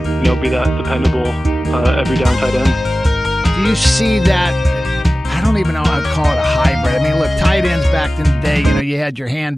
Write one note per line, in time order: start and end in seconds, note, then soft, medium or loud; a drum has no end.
0.00 0.64 D#3 medium
0.00 0.44 D#4 medium
0.00 0.24 G4 medium
0.04 0.21 D#2 loud
0.04 0.22 A#3 medium
0.04 0.84 A#3 medium
0.04 0.24 D#4 medium
0.04 0.25 G4 medium
0.04 0.26 A#4 medium
0.04 open hi-hat medium
0.24 0.41 C#2 medium
0.24 0.43 A#3 medium
0.24 0.43 D#4 medium
0.24 1.24 G4 medium
0.24 0.44 G4 medium
0.24 0.45 A#4 medium
0.24 kick loud
0.24 snare loud
0.24 closed hi-hat medium
0.44 0.61 C#2 medium
0.44 0.64 A#3 medium
0.44 0.64 D#4 medium
0.44 1.04 D#4 medium
0.44 0.64 G4 medium
0.44 0.65 A#4 medium
0.44 open hi-hat medium
0.64 0.81 D#2 medium
0.64 0.95 D#3 medium
0.64 2.25 D#3 medium
0.64 0.95 A#3 medium
0.64 0.95 D#4 loud
0.64 0.94 G4 loud
0.64 0.93 A#4 medium
0.64 kick loud
0.64 closed hi-hat medium
0.85 1.02 D#2 medium
0.85 1.65 A#3 medium
0.85 open hi-hat medium
0.94 1.44 D#4 soft
0.94 1.45 G4 medium
0.94 1.46 A#4 medium
1.04 1.21 D#2 loud
1.04 1.45 D#4 medium
1.04 kick loud
1.04 snare loud
1.04 closed hi-hat medium
1.24 1.41 D#2 medium
1.24 1.84 G4 medium
1.24 open hi-hat medium
1.44 1.61 D#2 loud
1.44 1.63 A#3 medium
1.44 1.64 D#4 medium
1.44 2.05 D#4 medium
1.44 1.65 G4 medium
1.44 1.66 A#4 medium
1.44 kick loud
1.44 closed hi-hat medium
1.64 1.81 D#2 medium
1.64 1.83 A#3 medium
1.64 2.29 A#3 medium
1.64 1.84 D#4 medium
1.64 1.85 G4 medium
1.64 1.86 A#4 medium
1.64 open hi-hat medium
1.84 2.01 C#2 medium
1.84 2.03 A#3 medium
1.84 2.04 D#4 medium
1.84 2.29 G4 medium
1.84 2.05 G4 medium
1.84 2.06 A#4 medium
1.84 kick loud
1.84 snare medium
1.84 closed hi-hat medium
2.04 2.21 G1 medium
2.04 2.25 A#3 medium
2.04 2.25 D#4 medium
2.04 2.65 D#4 medium
2.04 2.26 G4 medium
2.04 2.26 A#4 medium
2.04 snare loud
2.04 open hi-hat medium
2.16 snare medium
2.25 2.41 G#1 medium
2.25 3.85 G#3 medium
2.25 2.66 C5 loud
2.25 kick loud
2.25 open hi-hat medium
2.25 crash loud
2.44 2.61 G#1 medium
2.44 3.64 C4 medium
2.44 open hi-hat medium
2.65 2.81 G#1 loud
2.65 3.05 D#4 medium
2.65 3.07 C5 loud
2.65 kick loud
2.65 snare loud
2.65 open hi-hat medium
2.85 3.01 G#1 loud
2.85 3.24 A#4 medium
2.85 open hi-hat medium
3.05 3.21 G#1 loud
3.05 3.44 D#4 medium
3.05 3.24 A#4 loud
3.05 kick loud
3.05 open hi-hat medium
3.25 3.41 G1 medium
3.25 3.89 A#4 medium
3.25 3.44 A#4 medium
3.25 open hi-hat medium
3.45 3.61 G#1 medium
3.45 4.25 D#4 medium
3.45 3.65 G#4 medium
3.45 kick loud
3.45 snare loud
3.45 open hi-hat medium
3.65 3.81 G#1 loud
3.65 3.89 C4 medium
3.65 3.71 A#4 medium
3.65 open hi-hat medium
3.85 4.01 C2 loud
3.85 5.45 C3 medium
3.85 5.01 C5 medium
3.85 kick loud
3.85 open hi-hat medium
4.05 4.21 C2 medium
4.05 5.24 C4 medium
4.05 open hi-hat medium
4.25 4.41 C2 loud
4.25 4.65 D#4 medium
4.25 kick loud
4.25 snare loud
4.25 open hi-hat medium
4.45 4.61 C2 loud
4.45 4.85 G4 medium
4.45 open hi-hat medium
4.65 4.81 C2 loud
4.65 5.05 D#4 medium
4.65 kick loud
4.65 open hi-hat medium
4.85 5.01 A#1 medium
4.85 5.49 G4 medium
4.85 open hi-hat medium
5.05 5.21 C2 medium
5.05 5.85 D#4 medium
5.05 kick loud
5.05 snare loud
5.05 open hi-hat medium
5.24 5.41 C2 loud
5.24 5.49 C4 medium
5.24 open hi-hat medium
5.44 5.61 D#2 loud
5.44 7.07 D#3 medium
5.44 kick loud
5.44 open hi-hat medium
5.64 5.81 D#2 loud
5.64 6.89 A#3 medium
5.64 open hi-hat medium
5.84 6.01 D#2 loud
5.84 6.24 D#4 medium
5.84 6.06 A#4 medium
5.84 kick loud
5.84 snare loud
5.84 open hi-hat medium
6.04 6.21 D#2 medium
6.04 6.43 G4 medium
6.04 6.10 C#5 medium
6.04 open hi-hat medium
6.24 6.41 D#2 loud
6.24 6.64 D#4 medium
6.24 6.66 D#5 loud
6.24 kick loud
6.24 open hi-hat medium
6.44 6.61 C#2 loud
6.44 6.88 G4 medium
6.44 open hi-hat medium
6.64 6.84 D#2 loud
6.64 7.08 D#4 medium
6.64 6.86 F5 loud
6.64 kick loud
6.64 snare loud
6.64 open hi-hat medium
6.84 7.17 C#2 loud
6.84 7.03 C#3 medium
6.84 7.64 D#5 loud
6.84 kick loud
6.84 open hi-hat loud
7.04 8.64 C#3 medium
7.04 open hi-hat medium
7.24 7.41 C#2 medium
7.24 8.43 G#3 medium
7.24 open hi-hat medium
7.45 7.61 C#2 loud
7.45 7.85 D#4 medium
7.45 kick loud
7.45 snare loud
7.45 open hi-hat medium
7.64 7.81 C#2 loud
7.64 8.03 F4 medium
7.64 8.02 C#5 medium
7.64 open hi-hat medium
7.84 8.01 C#2 loud
7.84 8.24 D#4 medium
7.84 kick loud
7.84 open hi-hat medium
8.04 8.21 C#2 medium
8.04 8.68 F4 medium
8.04 open hi-hat medium
8.24 8.41 C#2 loud
8.24 8.82 D#4 medium
8.24 kick loud
8.24 snare medium
8.24 open hi-hat medium
8.44 8.61 C#2 loud
8.44 8.63 G#3 medium
8.44 snare loud
8.44 open hi-hat medium
8.56 snare medium
8.64 8.81 G#1 loud
8.64 8.82 G#3 medium
8.64 8.82 A#3 medium
8.64 8.82 D#4 medium
8.64 8.82 G#4 loud
8.64 8.82 C5 loud
8.64 kick loud
8.64 open hi-hat medium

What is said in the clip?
you know be that dependable uh, every down tight end. Do you see that? I don't even know. I call it a hybrid. I mean, look, tight ends back in the day, you know, you had your hand